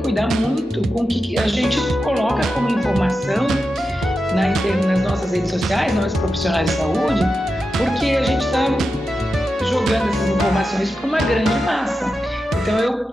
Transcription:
Already playing: E4 F#4 A4 C#5
0.04 closed hi-hat
0.17 D2, closed hi-hat
0.30 kick, snare, clap, closed hi-hat, tambourine
0.44 D3, closed hi-hat
0.57 closed hi-hat
0.71 A2, closed hi-hat
0.84 kick, closed hi-hat
0.97 closed hi-hat
1.10 F#2, closed hi-hat
1.23 closed hi-hat
1.36 D2, kick, snare, clap, closed hi-hat, tambourine
1.50 closed hi-hat
1.62 C#2 D4 F4 G#4 B4 C#5, open hi-hat
1.77 B4, closed hi-hat
1.90 kick, closed hi-hat
2.03 C#5, closed hi-hat
2.17 closed hi-hat
2.30 C#2 G#4, closed hi-hat
2.42 B4, kick, snare, clap, closed hi-hat, tambourine
2.56 C#3, closed hi-hat
2.70 closed hi-hat
2.77 C#5
2.83 C#2 B4, closed hi-hat
2.96 C#3, kick, closed hi-hat
3.10 closed hi-hat
3.22 C#3 C#5, closed hi-hat
3.36 B2, closed hi-hat
3.48 C#3, kick, snare, clap, closed hi-hat, tambourine
3.63 C#2, closed hi-hat
3.76 F5, open hi-hat
3.89 F1, closed hi-hat
4.01 F#1 E3 A3 B3 E4 F#4 G#4 A4 B4 F#5, kick, closed hi-hat
4.16 E5, closed hi-hat
4.29 closed hi-hat
4.42 F#1 F#5, closed hi-hat
4.55 C#5, muted fingered electric bass stroke, kick, snare, clap, closed hi-hat, tambourine
4.69 F#2 C#5, closed hi-hat
4.82 closed hi-hat
4.96 B1, closed hi-hat
5.09 kick, closed hi-hat
5.23 closed hi-hat
5.35 A1, closed hi-hat
5.49 closed hi-hat
5.61 F#1, kick, snare, clap, closed hi-hat, tambourine
5.75 closed hi-hat
5.88 D#1 E4 G#4 A4 B4, open hi-hat
6.02 closed hi-hat
6.14 E1 D3 F#3 D4 E4 F#4 G#4 C#5, kick, closed hi-hat
6.28 closed hi-hat
6.41 closed hi-hat
6.54 E1, closed hi-hat
6.67 C#5, muted fingered electric bass stroke, kick, snare, clap, closed hi-hat, tambourine
6.81 E2, closed hi-hat
6.95 D5, closed hi-hat
7.08 B1 E5, closed hi-hat
7.21 F#5, kick, closed hi-hat
7.35 closed hi-hat
7.47 G#1 E5, closed hi-hat
7.60 G#5, closed hi-hat
7.74 F#1 E5, kick, snare, clap, closed hi-hat, tambourine
7.87 G#5, closed hi-hat
8.00 C#2 E5, open hi-hat
8.14 closed hi-hat
8.27 D2 A3 E4 F#4 A4 C#5 F#5, kick, closed hi-hat
8.40 D5, closed hi-hat
8.53 B4, closed hi-hat
8.66 D2, closed hi-hat
8.79 muted fingered electric bass stroke, kick, snare, clap, closed hi-hat, tambourine
8.93 D3, closed hi-hat
9.07 E5, closed hi-hat
9.20 A2, closed hi-hat
9.33 D5, kick, closed hi-hat
9.47 C#5, closed hi-hat
9.59 F#2 B4, closed hi-hat
9.73 A4, closed hi-hat
9.86 D2 C#5, kick, snare, clap, closed hi-hat, tambourine
10.00 B4, closed hi-hat
10.12 C#2 G#3 B3 D4 F4 G#4 B4 C#5, open hi-hat
10.27 closed hi-hat
10.39 C#2 D4 F4 G#4 B4 F5, kick, snare, crash
10.53 G#5
11.18 C#2 D4 F4 G#4 B4, kick, snare
11.45 C#2 D4 F4 G#4 B4 F5, kick, snare, crash
11.60 F5
11.87 C#5
12.00 B4
12.13 C#5
12.26 D5
12.52 F#1 E4 G#4 A4 B4 E5, kick, closed hi-hat, crash
12.65 closed hi-hat
12.79 closed hi-hat

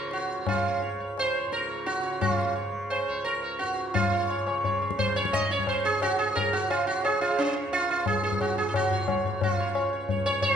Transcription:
Already playing: C#2 G#2 C#3 A#4 C#5
0.11 F#4, tabla te
0.37 C#3
0.47 F4, tabla na, tabla ge
0.65 C#5
0.82 C#5
0.91 C#2
1.00 C#5
1.18 C5, tabla na
1.35 C#5
1.45 G#2
1.52 A#4, tabla te
1.69 C#5
1.86 F#4, tabla te
1.99 C#3 C#5
2.21 F4, tabla na, tabla ge
2.38 C#5
2.53 C#3 C#5
2.90 C5, tabla na
3.07 C#2 C#5
3.24 A#4, tabla te
3.43 C#5
3.59 G#2 F#4, tabla te
3.94 G#2 F4 C#5, tabla tin, tabla ge
4.12 C#5
4.30 C#5, tabla na
4.46 C#3 C#5, tabla na
4.64 C#5, tabla tin, tabla ge
4.82 C#5, tabla na
4.91 tabla ke
4.99 C5, tabla tin, tabla ge
5.03 C#3
5.16 C#5, tabla na
5.25 tabla ke
5.33 D#5, tabla na, tabla ge
5.50 C#5, tabla te
5.56 C#2, tabla ge
5.67 C5, tabla na, tabla ge
5.85 G#4
6.02 F#4, tabla na
6.10 G#2
6.19 G#4
6.35 A#4, tabla tin, tabla ge
6.53 F#4, tabla na
6.62 C#3
6.70 F4, tabla na
6.87 F#4
7.05 G#4, tabla na
7.16 C#3
7.21 F4, tabla na
7.38 C#4, tabla na
7.56 C#5
7.67 C#2
7.72 F4, tabla tin
7.91 F4
8.06 G#4, tabla na, tabla ge
8.19 G#2
8.23 G#4, tabla te
8.32 tabla ge
8.41 F#4, tabla na, tabla ge
8.58 G#4, tabla te
8.69 C#3 G#4
8.74 F#4, tabla na, tabla ge
8.91 C#5, tabla ge
9.08 C#5, tabla na, tabla ge
9.25 C#3 C#5, tabla ge
9.41 F4, tabla tin, tabla ge
9.60 C#5
9.75 C#2 C#5, tabla na
9.93 C#5
10.09 C#5, tabla tin, tabla ge
10.26 G#2 C#5, tabla na
10.42 C5, tabla tin, tabla ge

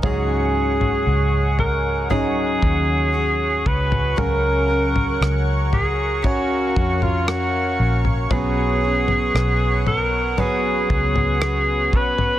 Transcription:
0.02 C#2 G#2 C#3 F#3 C#4 F#4 G#4 C#5 F#5 C#6, kick, floor tom
0.81 floor tom
1.07 C#2
1.59 A#4, floor tom
2.10 C#3 F#3 C#4 D#4 F#4 G#4, floor tom
2.62 D#2, kick
3.12 F#3 C#4 F#4 G#4
3.66 C#2 B4, kick
3.92 floor tom
4.16 C#2 C#3 F#3 C#4 F#4 A#4 F#5, floor tom
4.68 C#4 F#4 A#4
4.96 floor tom
5.21 C#2, cross-stick
5.73 G#4, floor tom
6.22 C#3 C#4 F#4 A#4 C#5 F5, kick, floor tom
6.76 F2, kick
7.02 F4, floor tom
7.28 C#4 F#4 A#4, cross-stick
7.79 A#1
8.05 floor tom
8.31 B1 F#3 B3 C#4 F#4 G#4 B4 F#5, kick, floor tom
8.84 C#4 F#4
9.08 floor tom
9.34 B1, cross-stick
9.87 A#4, floor tom
10.37 F#3 B3 C#4 F#4 G#4 B4, floor tom
10.90 C#2, kick
11.16 floor tom
11.41 B3 C#4 F#4 B4, cross-stick
11.93 B1 B4, kick
12.18 floor tom

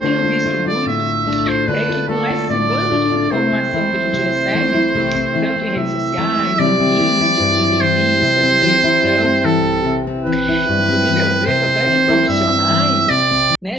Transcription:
Already playing: A3 C5
0.03 D3 D4 F4
0.24 F4
0.45 A3 F4
0.66 F4 D5
0.86 A2 E5
1.27 A3 D4
1.46 F4 C5
1.67 D3 D4 F4 B4
1.89 F4
2.08 A3 F4 A4
2.30 F4
2.50 A2 D5
2.91 A3 D4
3.11 F4
3.31 C3 A3 C4 E4 C5
3.52 C4
3.72 E3 E4
3.92 C4
4.13 C3
4.54 E3 A3
4.74 E4
4.94 C3 A3 C4 E4
5.15 C4
5.35 E3 E4
5.56 C4
5.76 C3 E5
6.17 E3 A3
6.39 E4
6.59 C3 E3 G3 C4 E4 D5
6.80 C4
6.99 E3
7.21 E4
7.39 G2
7.61 C4
7.81 E3 C5
8.22 C3
8.43 C4
8.62 E3
8.84 E4
9.03 G2
9.24 C4
9.44 E3 A4
9.85 C3
10.07 C4
10.25 E3 B4
10.48 E4
10.68 G2
10.88 C4
11.08 E3
11.46 C3 C5
11.68 C4
11.87 E3
12.09 E4
12.28 G2 E5
12.48 C4
12.69 E3
13.09 C3 D5
13.31 C4
13.50 E3

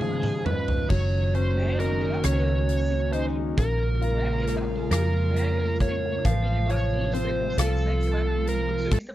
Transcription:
Already playing: C#2 G#2 C#3 D#3 G#3 C#4 F4 G#4
0.01 F3, high tom
0.23 mid tom
0.46 G#2 B4, mid tom
0.68 floor tom
0.90 F#1 D#3 F#3 A#3 C#4 F#4 C#5, kick, crash
1.34 C#4 C5, closed hi-hat
1.79 D#4 A#4, closed hi-hat
2.23 C#2 C#4 C#5, cross-stick, closed hi-hat
2.69 closed hi-hat
3.13 D#4 C5, closed hi-hat
3.57 A#1 C#3 G#3 A#3 F4 A#4, kick, closed hi-hat
4.01 F4, closed hi-hat
4.47 A#3, cross-stick, closed hi-hat
4.91 F2 F4 A#4, cross-stick, closed hi-hat
5.36 closed hi-hat
5.80 A#3 C#5, kick, closed hi-hat
6.24 A1 C3 F3 F4 F5, kick, closed hi-hat
6.69 F4 C#5, closed hi-hat
7.14 C4 C5, closed hi-hat
7.58 C2 F4 A4, cross-stick, closed hi-hat
8.03 closed hi-hat
8.47 A#4, closed hi-hat
8.91 A1 A3 A4, kick, closed hi-hat

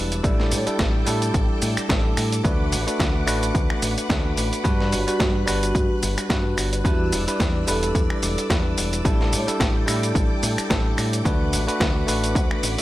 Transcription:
Already playing: E1 G3 D4 E4 B4 D5 E6
0.12 closed hi-hat, shaker
0.23 A1 G3 D4 E4 A4 G5 D6, kick, closed hi-hat, shaker
0.40 snare
0.52 A2, open hi-hat, shaker
0.66 G3 D4 E4 A4, muted fingered electric bass stroke, closed hi-hat, shaker
0.79 A1, kick, snare, closed hi-hat, shaker
1.06 A2 G3 D4 E4 A4, open hi-hat, shaker
1.22 closed hi-hat, shaker
1.34 A1, kick, closed hi-hat, shaker
1.62 A2, open hi-hat, shaker
1.77 finger snap, muted fingered electric bass stroke, closed hi-hat, shaker
1.89 A1 G3 D4 E4 A4, kick, snare, closed hi-hat, shaker
2.17 A2, finger snap, open hi-hat, shaker
2.32 closed hi-hat, shaker
2.43 D2 A3 D4 F#4 B4 F#5, kick, closed hi-hat, shaker
2.72 A1, open hi-hat, shaker
2.87 A3 D4 F#4 B4, muted fingered electric bass stroke, closed hi-hat, shaker
3.00 D2, kick, snare, closed hi-hat, shaker
3.26 A1 A3 D4 F#4 B4, finger snap, open hi-hat, shaker
3.43 closed hi-hat, shaker
3.55 D2, kick, closed hi-hat, shaker
3.70 finger snap
3.82 A1, open hi-hat, shaker
3.98 muted fingered electric bass stroke, closed hi-hat, shaker
4.09 D2 A3 D4 F#4 B4, kick, snare, closed hi-hat, shaker
4.37 A1, open hi-hat, shaker
4.53 closed hi-hat, shaker
4.64 G2 G3 D4 F#4 B4 F#6, kick, closed hi-hat, shaker
4.80 snare
4.92 G1 F#4, open hi-hat, shaker
5.07 G3 D4 F#4 B4, muted fingered electric bass stroke, closed hi-hat, shaker
5.20 G2, kick, snare, closed hi-hat, shaker
5.46 G1 G3 D4 F#4 B4, finger snap, open hi-hat, shaker
5.63 F#4, closed hi-hat, shaker
5.75 G2 F#4, kick, closed hi-hat, shaker
6.03 G1, open hi-hat, shaker
6.18 finger snap, muted fingered electric bass stroke, closed hi-hat, shaker
6.29 G2 G3 D4 F#4 B4, kick, snare, closed hi-hat, shaker
6.58 G1, finger snap, open hi-hat, shaker
6.73 closed hi-hat, shaker
6.84 E2 G3 D4 E4 F#4 B4 D5 E6, kick, closed hi-hat, shaker
7.12 E1, open hi-hat, shaker
7.27 G3 D4 E4 B4, muted fingered electric bass stroke, closed hi-hat, shaker
7.40 E2, kick, snare, closed hi-hat, shaker
7.67 E1 G3 D4 E4 A4 B4, open hi-hat, shaker
7.83 closed hi-hat, shaker
7.95 E2, kick, closed hi-hat, shaker
8.10 finger snap
8.22 E1, open hi-hat, shaker
8.38 muted fingered electric bass stroke, closed hi-hat, shaker
8.49 E2 G3 D4 E4 B4, kick, snare, closed hi-hat, shaker
8.77 E1, open hi-hat, shaker
8.93 closed hi-hat, shaker
9.04 A1 G3 D4 E4 A4 G5 D6, kick, closed hi-hat, shaker
9.21 snare
9.33 A2, open hi-hat, shaker
9.47 G3 D4 E4 A4, muted fingered electric bass stroke, closed hi-hat, shaker
9.60 A1, kick, snare, closed hi-hat, shaker
9.86 A2 G3 D4 E4 A4, finger snap, open hi-hat, shaker
10.03 closed hi-hat, shaker
10.15 A1, kick, closed hi-hat, shaker
10.43 A2, open hi-hat, shaker
10.58 finger snap, muted fingered electric bass stroke, closed hi-hat, shaker
10.69 A1 G3 D4 E4 A4, kick, snare, closed hi-hat, shaker
10.98 A2, finger snap, open hi-hat, shaker
11.13 closed hi-hat, shaker
11.25 D2 A3 D4 F#4 B4 F#5, kick, closed hi-hat, shaker
11.53 A1, open hi-hat, shaker
11.67 A3 D4 F#4 B4, muted fingered electric bass stroke, closed hi-hat, shaker
11.80 D2, kick, snare, closed hi-hat, shaker
12.06 A1 A3 D4 F#4 B4, open hi-hat, shaker
12.24 closed hi-hat, shaker
12.35 D2, kick, closed hi-hat, shaker
12.51 finger snap
12.63 A1, open hi-hat, shaker
12.78 A3 D4

